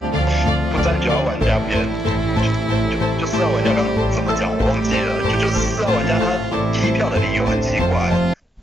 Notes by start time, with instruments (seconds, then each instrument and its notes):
Already playing: ambient pad F3 C4 D5 A5, trombone section F3 C4, french horn section G3, cello G4, felt piano C6
0.12 cello section D2, double bass section D2, analog synth bass D3, french horn section F3, viola section A3, synth arpeggio sound A3, cello F4, violin section D5 F5
0.45 analog synth bass D3, viola section A3, synth arpeggio sound A3, violin section D5 F5, taiko low-mid
0.76 cello section D2, analog synth bass D2, double bass section D2, synth arpeggio sound D3, viola section A3, violin section D5 F5, felt piano F6, taiko
1.08 analog synth bass D3, french horn section D3, viola section A3, synth arpeggio sound A3, cello D4, violin section D5 F5
1.40 double bass section A1, cello section A2, analog synth bass A2, trombone section C3 A3, french horn section E3, viola section A3, synth arpeggio sound A3, ambient pad A3 A4 C5, cello E4, violin section C5 A5, taiko
1.72 viola section A3, analog synth bass A3, violin section C5 A5, taiko low-mid
2.05 double bass section A1, cello section A2, analog synth bass A2, viola section A3, synth arpeggio sound A4, violin section C5 A5, taiko low-mid
2.36 analog synth bass A2, viola section A3, synth arpeggio sound A3, violin section C5 A5, taiko
2.69 double bass section A1, cello section A2, analog synth bass A2, viola section A3, violin section C5 A5
3.01 analog synth bass A2, viola section A3, synth arpeggio sound A3, violin section C5 A5
3.32 double bass section A1, cello section A2, french horn section G3, viola section A3, analog synth bass A3, synth arpeggio sound E4, cello G4, violin section C5 A5
3.63 viola section A3, analog synth bass A3, synth arpeggio sound E4, violin section C5 A5, taiko low-mid
3.96 double bass section A1, cello section A2, analog synth bass A2, viola section A3, synth arpeggio sound A3, violin section C5 A5, taiko
4.28 viola section A3, french horn section A3, analog synth bass A3, synth arpeggio sound E4, cello A4, violin section C5 A5, felt piano E5 E6
4.59 double bass section A1, analog synth bass A2, cello section A2, trombone section C3 C4, french horn section G3, viola section A3, ambient pad A3 C4 C5 A5, synth arpeggio sound A3, cello G4, violin section C5 A5, taiko
4.91 viola section A3, analog synth bass A3, violin section C5 A5, taiko low-mid
5.23 double bass section A1, analog synth bass A2, cello section A2, viola section A3, synth arpeggio sound A4, violin section C5 A5, taiko low-mid
5.55 analog synth bass A2, viola section A3, synth arpeggio sound A3, violin section C5 A5, taiko
5.87 double bass section A1, cello section A2, analog synth bass A2, french horn section F3, viola section A3, cello F4, violin section C5 A5
6.20 analog synth bass A2, viola section A3, synth arpeggio sound A3, violin section C5 A5
6.52 double bass section A1, cello section A2, french horn section E3, analog synth bass A3, viola section A3, synth arpeggio sound E4, cello E4, violin section C5 A5, felt piano D5 D6
6.83 analog synth bass A3, viola section A3, synth arpeggio sound E4, violin section C5 A5, taiko high
7.15 double bass section A1, analog synth bass A2, cello section A2, synth arpeggio sound A3, viola section A3, violin section C5 A5, taiko low-mid
7.46 french horn section D3, analog synth bass A3, viola section A3, cello D4, synth arpeggio sound E4, violin section C5 A5, taiko low
7.78 double bass section F1, analog synth bass F2, cello section F2, french horn section F3, synth arpeggio sound F3, viola section A3, cello F4, violin section C5 A5, taiko
8.10 analog synth bass F3, viola section A3, violin section C5 A5, taiko low-mid